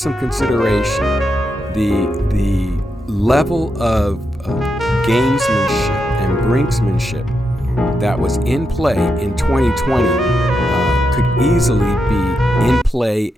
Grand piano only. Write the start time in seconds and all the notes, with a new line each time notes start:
0.39 G#3 C#4 F#4 A#4
1.00 G#3 C#4 F#4 A#4
1.90 F#3 C4 F4 G#4
3.27 F#3 C4 F4 G#4
4.48 C#2 F3 A#3 D#4 G#4
5.69 F3 A#3 D#4 G#4
6.28 F#3 B3 F4 A#4
7.77 F3 A#3 D#4 G#4
8.17 F3 A#3 D#4 G#4
8.96 F3 A#3 D#4 G#4
9.98 F#3 B3 F4 A#4
10.58 F3 A#3 D#4 G#4
11.37 F#3 B3 F4 A#4
12.56 F3 A#3 D#4 G#4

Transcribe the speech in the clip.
some consideration the the level of, of gamesmanship and brinksmanship that was in play in 2020 uh, could easily be in play